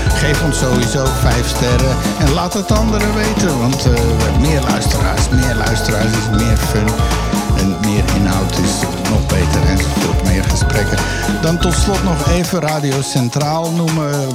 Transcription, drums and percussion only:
0.06 kick loud
0.06 closed hi-hat loud
0.24 closed hi-hat medium
0.39 closed hi-hat medium
0.73 snare loud
0.73 closed hi-hat medium
1.06 closed hi-hat medium
1.23 kick loud
1.23 closed hi-hat soft
1.38 closed hi-hat loud
1.71 kick loud
1.71 closed hi-hat medium
2.05 snare loud
2.05 closed hi-hat loud
2.22 kick loud
2.37 open hi-hat medium
2.70 kick loud
2.70 closed hi-hat loud
2.88 closed hi-hat medium
3.03 closed hi-hat medium
3.37 snare loud
3.37 closed hi-hat medium
3.70 closed hi-hat medium
3.87 kick loud
4.02 closed hi-hat loud
4.35 kick loud
4.35 closed hi-hat medium
4.68 snare loud
4.68 closed hi-hat loud
4.86 kick loud
4.86 closed hi-hat soft
5.01 kick medium
5.01 snare soft
5.01 closed hi-hat medium
5.19 kick medium
5.34 kick loud
5.34 closed hi-hat loud
5.52 closed hi-hat medium
5.67 closed hi-hat medium
6.01 snare loud
6.01 closed hi-hat medium
6.34 closed hi-hat medium
6.50 kick medium
6.50 closed hi-hat soft
6.66 closed hi-hat loud
6.99 kick loud
6.99 closed hi-hat medium
7.32 snare loud
7.32 closed hi-hat loud
7.49 kick loud
7.64 open hi-hat medium
7.98 kick loud
7.98 closed hi-hat loud
8.16 closed hi-hat medium
8.31 closed hi-hat medium
8.64 snare loud
8.64 closed hi-hat medium
8.97 closed hi-hat medium
9.14 kick loud
9.14 closed hi-hat soft
9.29 closed hi-hat loud
9.63 kick loud
9.63 closed hi-hat medium
9.96 snare loud
9.96 closed hi-hat loud
10.13 kick loud
10.28 kick medium
10.28 snare soft
10.28 open hi-hat medium
10.47 kick loud
10.61 kick loud
10.61 closed hi-hat loud
10.80 closed hi-hat medium
10.95 closed hi-hat medium
11.28 snare loud
11.28 closed hi-hat medium
11.62 closed hi-hat medium
11.78 kick loud
11.78 closed hi-hat soft
11.93 closed hi-hat loud
12.27 kick loud
12.27 closed hi-hat medium

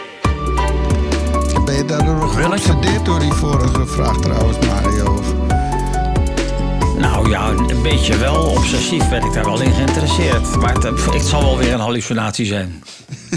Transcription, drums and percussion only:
0.25 kick loud
0.25 closed hi-hat medium
0.46 closed hi-hat soft
0.57 closed hi-hat medium
0.68 closed hi-hat medium
0.90 kick loud
0.90 closed hi-hat medium
1.12 snare loud
1.12 clap loud
1.12 closed hi-hat soft
1.19 closed hi-hat medium
1.27 closed hi-hat medium
1.34 closed hi-hat medium
1.41 closed hi-hat medium
1.45 closed hi-hat medium
1.49 closed hi-hat medium
1.56 kick medium
1.56 closed hi-hat soft
1.67 closed hi-hat medium
1.78 closed hi-hat medium
2.00 kick loud
2.00 closed hi-hat medium
2.22 closed hi-hat soft
2.33 closed hi-hat medium
2.43 closed hi-hat medium
2.65 kick loud
2.65 closed hi-hat medium
2.87 snare loud
2.87 clap loud
2.87 closed hi-hat medium
2.98 closed hi-hat medium
3.20 snare medium
3.31 kick medium
3.31 closed hi-hat medium
3.53 kick loud
3.53 closed hi-hat medium
3.60 kick medium
3.60 closed hi-hat medium
3.68 closed hi-hat medium
3.75 kick loud
3.75 closed hi-hat medium
3.97 closed hi-hat soft
4.08 closed hi-hat medium
4.18 closed hi-hat medium
4.41 kick loud
4.41 closed hi-hat medium
4.62 snare loud
4.62 clap loud
4.62 closed hi-hat soft
4.70 closed hi-hat medium
4.77 closed hi-hat medium
4.84 closed hi-hat medium
4.92 closed hi-hat medium
4.95 closed hi-hat medium
4.99 closed hi-hat medium
5.06 kick medium
5.06 closed hi-hat soft
5.17 closed hi-hat medium
5.28 closed hi-hat medium
5.50 kick loud
5.50 closed hi-hat medium
5.72 closed hi-hat medium
5.79 closed hi-hat medium
5.86 closed hi-hat medium
5.93 closed hi-hat medium
6.16 kick loud
6.16 closed hi-hat soft
6.27 closed hi-hat medium
6.38 snare loud
6.38 clap loud
6.38 closed hi-hat medium
6.49 closed hi-hat soft
6.81 kick loud
6.81 closed hi-hat medium
7.03 kick medium
7.03 closed hi-hat soft
7.03 open hi-hat medium
7.14 kick medium
7.14 closed hi-hat medium
7.25 kick loud
7.25 closed hi-hat medium
7.47 closed hi-hat soft
7.58 closed hi-hat medium
7.69 closed hi-hat medium
7.91 kick loud
7.91 closed hi-hat medium
8.13 snare loud
8.13 clap loud
8.13 closed hi-hat soft
8.20 closed hi-hat medium
8.27 closed hi-hat medium
8.35 closed hi-hat medium
8.42 closed hi-hat medium
8.46 closed hi-hat medium
8.49 closed hi-hat medium
8.57 kick medium
8.57 closed hi-hat soft
8.68 closed hi-hat medium
8.79 closed hi-hat medium
9.00 kick loud
9.00 closed hi-hat medium
9.22 closed hi-hat soft
9.33 closed hi-hat medium
9.44 closed hi-hat medium
9.66 kick loud
9.66 closed hi-hat medium
9.88 snare loud
9.88 clap medium
9.88 closed hi-hat medium
9.99 closed hi-hat medium
10.21 snare medium
10.32 kick loud
10.32 closed hi-hat medium
10.54 kick medium
10.54 closed hi-hat medium
10.61 kick medium
10.61 closed hi-hat medium
10.68 closed hi-hat medium
10.76 kick loud
10.76 closed hi-hat medium
10.98 closed hi-hat soft
11.09 closed hi-hat medium
11.19 closed hi-hat medium
11.41 kick loud
11.41 closed hi-hat medium
11.63 snare loud
11.63 clap loud
11.63 closed hi-hat soft
11.71 closed hi-hat medium

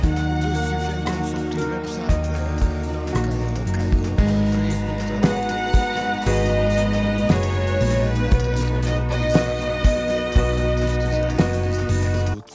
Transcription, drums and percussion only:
0.03 kick medium
0.03 closed hi-hat medium
0.55 closed hi-hat medium
1.06 cross-stick medium
1.06 closed hi-hat medium
1.58 closed hi-hat medium
2.09 kick medium
2.09 closed hi-hat medium
2.62 kick medium
2.62 closed hi-hat medium
3.15 cross-stick medium
3.15 closed hi-hat medium
3.67 closed hi-hat medium
3.92 kick medium
4.18 kick loud
4.18 crash medium
4.70 hi-hat pedal medium
4.70 open hi-hat medium
5.23 snare loud
5.23 hi-hat pedal medium
5.23 open hi-hat medium
5.74 kick medium
5.74 hi-hat pedal medium
5.74 open hi-hat medium
6.26 hi-hat pedal medium
6.26 open hi-hat medium
6.78 hi-hat pedal medium
6.78 open hi-hat medium
7.29 snare loud
7.29 hi-hat pedal medium
7.29 open hi-hat medium
7.81 hi-hat pedal medium
7.81 open hi-hat medium
8.32 kick loud
8.32 hi-hat pedal medium
8.32 open hi-hat medium
8.59 snare soft
8.83 hi-hat pedal medium
8.83 open hi-hat medium
9.34 snare loud
9.34 hi-hat pedal medium
9.34 open hi-hat loud
9.84 kick medium
9.84 hi-hat pedal medium
9.84 open hi-hat medium
10.36 kick medium
10.36 hi-hat pedal medium
10.36 open hi-hat medium
10.87 hi-hat pedal medium
10.87 open hi-hat medium
11.38 snare loud
11.38 hi-hat pedal medium
11.38 open hi-hat medium
11.89 hi-hat pedal medium
11.89 open hi-hat medium

